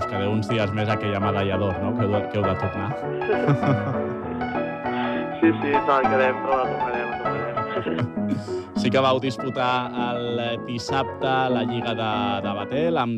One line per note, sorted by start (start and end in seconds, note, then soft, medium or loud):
0.00 0.26 B1 medium
0.00 0.26 B2 medium
0.00 0.16 E5 medium
0.15 0.42 F#5 medium
0.30 0.47 G#3 medium
0.30 0.47 D4 soft
0.49 0.77 A4 medium
0.49 0.77 C#5 medium
0.49 0.74 E5 medium
0.60 0.86 C#2 medium
0.60 0.86 C#3 medium
0.78 0.89 F#5 medium
0.90 1.06 A3 soft
0.90 1.06 C#4 soft
0.90 1.07 E4 soft
0.90 1.08 A4 medium
0.90 1.06 C#5 medium
0.90 1.05 E5 medium
1.08 1.19 C#5 medium
1.21 1.46 C#2 medium
1.21 1.47 C#3 medium
1.21 1.39 A4 medium
1.21 1.39 C#5 medium
1.21 1.37 E5 medium
1.40 1.50 B4 medium
1.52 1.68 A3 soft
1.52 1.68 C#4 soft
1.52 1.69 E4 medium
1.52 1.69 A4 medium
1.52 1.67 C#5 medium
1.70 1.97 F#5 medium
1.70 1.72 G#5 medium
1.75 1.99 B4 soft
1.75 1.99 D5 medium
1.81 2.07 B1 medium
1.81 2.07 B2 medium
1.99 2.10 E5 medium
2.12 2.29 F#3 soft
2.12 2.29 D4 medium
2.12 2.41 B4 medium
2.12 2.41 D5 medium
2.12 2.38 F#5 medium
2.42 2.67 C#2 medium
2.42 2.68 C#3 medium
2.42 2.60 A#4 medium
2.42 2.60 C#5 medium
2.42 2.58 E5 loud
2.62 2.89 C#5 medium
2.62 2.90 E5 medium
2.62 2.87 G#5 medium
2.73 2.89 A#3 medium
2.73 2.89 C#4 soft
2.73 2.90 E4 medium
2.91 3.19 B4 medium
2.91 3.19 D5 medium
2.91 3.16 F#5 medium
3.02 3.26 D3 medium
3.02 3.27 F#4 medium
3.21 3.31 G#5 loud
3.32 3.56 B2 medium
3.32 3.57 D4 medium
3.32 3.50 B4 medium
3.32 3.49 D5 medium
3.32 3.48 F#5 loud
3.50 3.61 D5 medium
3.61 3.86 G#2 medium
3.61 3.87 B3 medium
3.61 3.80 B4 medium
3.61 3.79 D5 medium
3.61 3.78 F#5 loud
3.79 3.90 C#5 medium
3.92 4.16 F#2 medium
3.92 4.17 A3 medium
3.92 4.10 F#4 medium
3.92 4.10 B4 medium
3.92 4.08 D5 medium
4.22 4.48 E1 medium
4.22 4.48 E2 medium
4.41 4.51 F#5 loud
4.55 4.71 E3 medium
4.55 4.71 B3 medium
4.55 4.71 D4 medium
4.55 4.82 D5 medium
4.55 4.83 E5 medium
4.55 4.80 G#5 medium
4.84 5.09 B1 medium
4.84 5.09 B2 medium
4.84 5.00 F#5 loud
5.03 5.31 D5 medium
5.03 5.31 E5 medium
5.03 5.28 G#5 medium
5.14 5.31 E3 medium
5.14 5.31 D4 medium
5.14 5.31 E4 medium
5.32 5.42 F#5 medium
5.42 5.68 A1 medium
5.42 5.69 A2 medium
5.62 5.72 G#5 medium
5.73 5.90 E3 medium
5.73 5.90 C#4 medium
5.73 5.90 E4 medium
5.73 6.02 C#5 loud
5.73 6.03 E5 medium
5.73 5.99 A5 loud
6.03 6.29 A1 medium
6.03 6.29 A2 loud
6.03 6.21 C#5 medium
6.03 6.21 E5 loud
6.03 6.19 G5 loud
6.24 6.51 C#5 medium
6.24 6.51 E5 medium
6.24 6.48 A5 medium
6.34 6.51 G3 medium
6.34 6.52 C#4 medium
6.34 6.52 E4 medium
6.52 6.62 G5 loud
6.63 6.90 D2 medium
6.63 6.89 D3 medium
6.63 6.81 C#5 medium
6.63 6.81 D5 medium
6.63 6.79 F#5 loud
6.80 6.91 A5 loud
6.93 7.11 F#3 medium
6.93 7.10 A3 soft
6.93 7.11 C#4 medium
6.93 7.09 G#5 loud
7.12 7.23 F#5 loud
7.24 7.50 C#2 medium
7.24 7.50 C#3 medium
7.24 7.42 A4 medium
7.24 7.42 C#5 medium
7.24 7.40 E5 loud
7.42 7.53 D5 medium
7.56 7.72 A3 soft
7.56 7.72 C#4 medium
7.56 7.73 A4 medium
7.56 7.73 C#5 medium
7.56 7.71 E5 loud
7.75 7.84 E5 medium
7.86 8.12 E2 medium
7.86 8.11 E3 medium
7.86 8.73 E4 soft
7.86 8.73 G#4 soft
7.86 8.63 B4 medium
8.16 8.39 G#2 medium
8.16 8.39 G#3 medium
8.47 8.69 F#2 medium
8.47 8.69 F#3 medium
8.76 8.99 G#2 medium
8.76 8.99 G#3 medium
9.06 9.32 A1 soft
9.06 9.32 A2 medium
9.27 9.36 C#5 medium
9.38 9.54 E3 soft
9.38 9.55 A3 soft
9.38 9.55 C#4 soft
9.38 9.53 E5 medium
9.56 9.66 D5 medium
9.68 9.93 B1 soft
9.68 9.93 B2 medium
9.68 9.83 F#5 medium
9.85 9.95 E5 medium
9.97 10.14 E3 soft
9.97 10.14 G#3 soft
9.97 10.15 D4 soft
9.97 10.13 F#5 medium
10.15 10.41 E5 medium
10.26 10.52 A1 soft
10.26 10.53 A2 medium
10.46 10.72 C#5 medium
10.57 10.74 E3 soft
10.57 10.74 A3 soft
10.57 10.74 C#4 soft
10.78 10.88 B4 medium
10.87 11.14 F#1 medium
10.87 11.13 F#2 medium
10.87 11.04 A#4 medium
11.08 11.18 C#5 medium
11.21 11.37 E3 soft
11.21 11.37 C#4 soft
11.21 11.38 F#4 soft
11.21 11.35 A#4 medium
11.39 11.48 A#4 medium
11.49 11.75 B1 medium
11.49 11.75 B2 medium
11.49 11.65 D#5 medium
11.68 11.78 F#5 medium
11.81 11.97 A3 soft
11.81 11.97 B3 soft
11.81 11.98 F#4 soft
11.81 12.01 G#5 medium
12.06 12.11 F#5 medium
12.12 12.37 E1 medium
12.12 12.37 E2 medium
12.12 12.27 E5 medium
12.29 12.39 D5 medium
12.43 12.59 G#3 soft
12.43 12.59 B3 soft
12.43 12.59 D4 soft
12.43 12.57 C#5 medium
12.60 12.70 B4 medium
12.71 12.97 E1 soft
12.71 12.97 E2 medium
12.71 13.02 G#4 medium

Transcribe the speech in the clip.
us quedeu uns dies més aquella medalla d'or, no?, que heu, de, que heu de tornar. Ah. Sí, sí, ens la quedem, però la tornarem, la tornarem. Sí que vau disputar el dissabte la Lliga de, de Batel amb